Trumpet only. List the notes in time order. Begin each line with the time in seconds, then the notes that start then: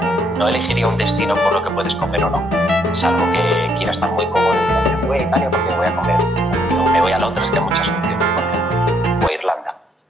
0.02 A#4
1.19 A#4
1.35 D5
2.53 D5
2.69 E5
3.02 A#4
3.20 A4
4.36 A#4
4.53 A4